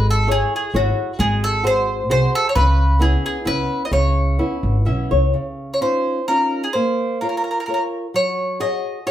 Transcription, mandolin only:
0.10 A4
0.32 G#4
0.56 G#4
0.76 F#4
1.20 G#4
1.44 A4
1.67 C5
2.11 C5
2.35 A4
2.49 C#5
2.55 B4
3.02 G#4
3.26 G#4
3.47 B4
3.85 D#5
3.93 C#5
5.74 C#5
5.82 C5
6.28 A#4
6.64 G#4
6.73 C5
7.21 A#4
7.29 A#4
7.37 A#4
7.44 A#4
7.51 A#4
7.60 A#4
7.66 A#4
7.74 A#4
8.16 C#5
8.61 D#5
9.07 C#5

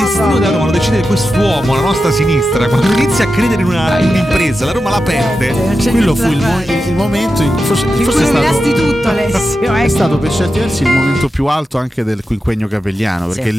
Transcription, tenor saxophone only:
Already playing: G4
0.45 D#4
0.74 B3
1.34 D#4
1.64 G4
1.93 G#4
2.52 A#4
2.83 G4
3.12 F4
3.87 D#4
4.31 D#4
4.61 B3
6.69 C4
7.15 E4
7.46 F4
7.59 G4
7.76 G4
8.06 A#4
8.49 A#4
9.37 G4
10.85 F4

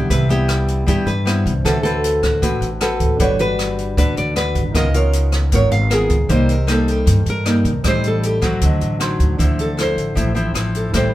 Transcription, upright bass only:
0.10 C2
0.88 G2
1.06 G2
1.46 C2
1.65 D2
2.43 A1
2.61 A1
3.00 D2
3.19 G1
3.97 D2
4.17 D2
4.55 G1
4.74 C#2
5.52 G#1
5.71 G#1
6.10 C#2
6.29 C2
7.07 G2
7.26 G2
7.65 C2
7.84 A1
8.62 D2
8.81 A1
9.20 D2
9.40 D2
9.96 A1
10.16 A1
10.54 A1
10.94 A1

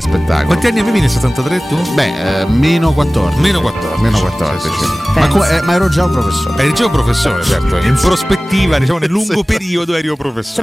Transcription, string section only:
0.04 D4 A#4 G5
3.02 F4 D5 A5
5.99 G4 F5 A#5
7.46 A4 G5 C6

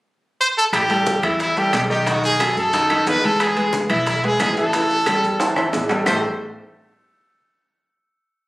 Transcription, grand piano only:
0.90 G3 G4 A4
1.23 E3 E4 E5
1.56 G3 G4 A4
1.90 D#3 D#4 D#5
2.07 D#3 D#4 D#5
2.41 F#3 F#4 A4
2.74 D#3 D#4 D#5
2.91 D#3 D#4 D#5
3.24 G#3 G#4 B4
3.57 G#3 G#4 B4
3.90 E3 E4 E5
4.24 G#3 G#4 B4
4.57 E3 E4 E5
4.74 E3 E4 E5
5.07 G3 G4 A4
5.41 E3 E4 E5
5.57 E3 E4 E5
5.90 G3 G4 A4
6.06 A3 E4 G4 A4 C5 E5

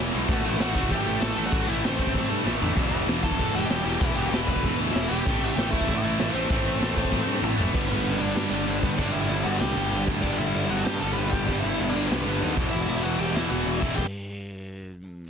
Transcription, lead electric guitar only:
0.31 F#4 F#5
0.45 E4 E5
0.61 F#4 F#5
0.91 G4 G5
1.22 A4 A5
1.46 F#4 F#5
1.68 E4 E5
1.84 C4 C5
3.24 A4 A5
3.56 G4 G5
4.00 E4 E5
4.15 G4 G5
4.30 G4 G5
4.45 B4 B5
4.93 E4 E5
5.09 G4 G5
5.56 G4 G5
5.70 E4 E5
5.85 E4 E5
6.33 C4 C5
7.74 B3 B4
7.89 B3 B4
8.20 D4 D5
8.50 D4 D5
8.66 D4 D5
8.83 B3 B4
8.97 D4 D5
9.12 E4 E5
9.44 F#4 F#5
9.60 G4 G5
10.22 D4 D5
10.38 E4 E5
10.70 F#4 F#5
10.84 G4 G5
10.99 A4 A5
11.13 B4 B5
11.30 G4 G5
11.60 E4 E5
11.90 D4 D5
12.07 B3 B4
12.70 E4 E5
12.87 E4 E5
13.03 F#4 F#5
13.19 G4 G5
13.34 E4 E5
13.49 F#4 F#5
13.80 E4 E5
13.95 G4 G5

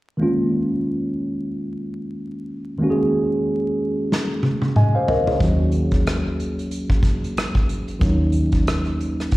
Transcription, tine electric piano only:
0.17 D#3 G#3 A#3
0.21 C#4 F4
2.78 D#3 G#3 A#3 C#4
2.84 F#4
2.90 G#4
4.76 D#5 G#5
4.95 C5 F5
5.08 A#4 D#5
5.27 G#4 C#5
5.38 D#3 F#3 A#3
5.42 C#4 F#4
7.99 D#3 F#3 A#3
8.04 C#4 D#4

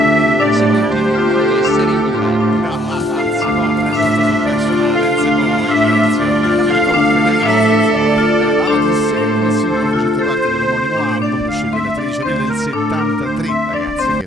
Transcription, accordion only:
Already playing: E5
0.40 D5
0.90 C5
1.65 A4
2.14 F4
3.17 F5
3.95 E5
4.45 D5
4.95 F5
5.70 E5
6.19 D5
6.70 F5
7.45 E5
7.94 D5
8.68 C5
9.70 A4
10.21 C5
11.23 D5
11.48 F5
11.73 E5
11.97 D5
12.24 C5
12.49 A#4
12.74 A4
12.98 A#4
13.24 C5
13.49 E5
13.74 D5
13.99 C5

